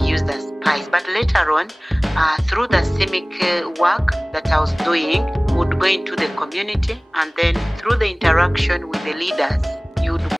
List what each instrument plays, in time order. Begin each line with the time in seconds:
Already playing: fingered electric bass F1, upright piano G#3 C4 A#4
0.00 upright piano D#4 G4
0.32 closed hi-hat
0.66 snare, clap, closed hi-hat
1.00 closed hi-hat
1.23 fingered electric bass F1, kick
1.36 closed hi-hat
1.70 closed hi-hat
1.91 fingered electric bass G#1, kick
2.03 snare, clap, closed hi-hat
2.38 kick, closed hi-hat
2.70 fingered electric bass F#1, upright piano A3 C#4, kick, closed hi-hat
2.74 upright piano E4 G#4
3.08 closed hi-hat
3.42 snare, clap, closed hi-hat
3.76 upright piano D#5, closed hi-hat
3.99 fingered electric bass E1, kick
4.11 upright piano E5, closed hi-hat
4.33 muted fingered electric bass stroke
4.45 fingered electric bass E1, upright piano E5, kick, closed hi-hat
4.67 snare
4.78 upright piano F#5, snare, clap, closed hi-hat
5.03 upright piano C#5
5.13 upright piano A4 G#5, kick, closed hi-hat
5.35 fingered electric bass E1, upright piano G#4, kick
5.46 fingered electric bass F1, upright piano G#3 C4, kick, closed hi-hat
5.51 upright piano D#4 G4
5.83 closed hi-hat
6.18 snare, clap, closed hi-hat
6.51 closed hi-hat
6.75 fingered electric bass F1, kick
6.88 closed hi-hat
7.21 closed hi-hat
7.43 fingered electric bass G#1, kick
7.54 snare, clap, closed hi-hat
7.90 kick, closed hi-hat
8.21 fingered electric bass F#1, upright piano A3 C#4, kick, closed hi-hat
8.25 upright piano E4 G#4
8.59 kick, closed hi-hat
8.94 snare, clap, closed hi-hat
9.27 upright piano D#5, open hi-hat
9.50 fingered electric bass E1, kick
9.63 upright piano E5, closed hi-hat
9.84 muted fingered electric bass stroke
9.96 fingered electric bass E1, upright piano E5, kick, closed hi-hat
10.19 snare
10.30 upright piano F#5, snare, clap, closed hi-hat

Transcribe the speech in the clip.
used as spies. But later on, uh, through the CIMIC uh, work that I was doing, would go into the community and then through the interaction with the leaders you would